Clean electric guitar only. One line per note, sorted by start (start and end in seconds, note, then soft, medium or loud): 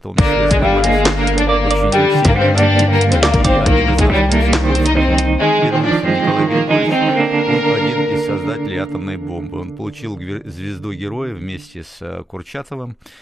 0.18 0.39 D3 medium
0.40 1.04 D3 medium
0.84 1.92 A#3 medium
1.05 1.91 D3 medium
1.49 1.69 D5 loud
1.71 2.79 D5 medium
1.92 2.13 D3 medium
2.14 2.78 D3 medium
2.36 3.45 G3 medium
2.58 3.66 A#3 medium
2.79 3.66 D3 medium
3.23 3.43 D5 loud
3.44 3.66 D5 medium
3.66 3.87 D#3 medium
3.88 4.52 D#3 medium
4.10 5.18 G3 loud
4.31 5.40 A#3 medium
4.53 5.39 D#3 loud
4.97 5.17 D#4 medium
5.18 5.40 D#4 medium
5.40 5.61 D#3 medium
5.62 6.26 D#3 medium
5.84 6.92 F3 medium
6.05 7.12 G#3 medium
6.27 7.14 D#3 medium
6.71 6.91 D#4 loud
6.92 7.14 D#4 medium
7.08 11.63 D3 medium
7.12 7.16 G3 medium
7.16 11.71 A#3 medium
7.16 11.75 D4 medium